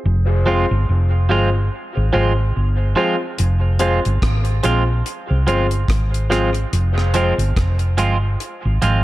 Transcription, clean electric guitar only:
0.46 0.65 F3 medium
0.46 0.65 G#3 medium
0.46 0.65 C4 medium
0.46 0.66 F4 medium
1.29 1.48 F3 medium
1.29 1.49 G#3 medium
1.29 1.49 C4 medium
1.29 1.49 F4 medium
2.13 2.31 F3 medium
2.13 2.32 G#3 medium
2.13 2.32 C4 medium
2.13 2.32 F4 medium
2.96 3.15 F3 medium
2.96 3.15 G#3 medium
2.96 3.15 C4 medium
2.96 3.16 F4 medium
3.80 3.98 F3 medium
3.80 3.99 G#3 medium
3.80 3.99 C4 medium
3.80 3.99 F4 loud
4.63 4.82 F3 medium
4.63 4.82 G#3 medium
4.63 4.83 C4 medium
4.63 4.83 F4 loud
5.47 5.65 F3 medium
5.47 5.66 G#3 medium
5.47 5.66 C4 medium
5.47 5.66 F4 medium
6.30 6.49 F3 medium
6.30 6.49 G#3 medium
6.30 6.49 C4 medium
6.30 6.50 F4 medium
7.14 7.33 F3 medium
7.14 7.33 G#3 medium
7.14 7.33 C4 medium
7.14 7.34 F4 medium
7.98 8.16 F3 medium
7.98 8.16 G#3 medium
7.98 8.17 C4 medium
7.98 8.17 F4 medium
8.82 9.00 F3 medium
8.82 9.00 G#3 medium
8.82 9.01 C4 medium
8.82 9.01 F4 medium

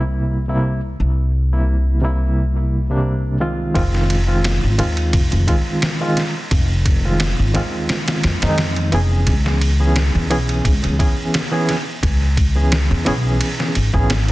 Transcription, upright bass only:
0.00 0.97 C2 medium
1.00 3.72 C2 medium
3.76 4.59 F1 medium
4.64 4.81 G#1 medium
4.79 5.10 D#2 medium
5.14 5.30 F1 medium
5.33 5.46 F1 medium
6.51 7.35 F1 loud
7.39 7.57 G#1 medium
7.55 7.85 D#2 medium
8.24 8.40 F2 medium
8.42 8.90 F2 medium
8.93 9.23 F1 loud
9.27 10.11 C#2 loud
10.15 10.31 E2 loud
10.31 10.61 B1 medium
10.65 10.81 C#2 medium
10.85 10.98 C#2 medium
12.03 12.87 C#2 loud
12.91 13.08 E2 loud
13.07 13.37 B1 medium
13.76 13.92 G#1 medium
13.94 14.31 G#1 medium

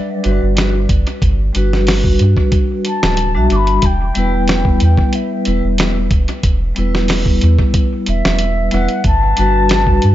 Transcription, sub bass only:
0.25 0.40 G1 medium
0.42 0.87 G1 medium
0.90 1.05 G1 loud
1.22 1.51 G1 loud
1.55 2.17 G1 medium
2.20 2.35 G2 medium
3.03 3.37 D1 medium
3.35 3.49 B1 medium
3.51 3.80 G1 medium
3.83 4.12 E1 medium
4.16 4.78 E1 medium
4.81 4.96 E2 medium
5.47 5.62 E1 medium
5.64 6.09 E1 medium
6.11 6.26 E1 loud
6.44 6.73 E1 medium
6.77 7.39 E1 medium
7.42 7.57 E2 medium
8.08 8.22 E1 medium
8.25 8.70 E1 medium
8.73 8.88 E1 medium
9.05 9.34 G1 medium
9.38 10.00 G1 medium
10.04 10.15 G2 medium

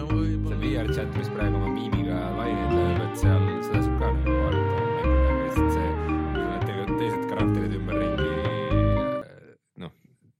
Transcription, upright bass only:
0.10 0.88 G#1 medium
0.88 1.10 D#2 loud
1.41 1.63 G#1 medium
1.93 2.70 A#1 loud
2.70 2.92 F2 loud
3.23 3.44 G2 loud
3.74 4.52 C2 loud
4.52 4.74 G2 loud
5.04 5.26 C2 loud
5.56 6.35 D#2 medium
6.35 6.57 A#1 loud
6.88 7.09 A#1 loud
7.40 8.19 G#1 medium
8.19 8.41 D#2 loud
8.71 8.93 G#1 loud

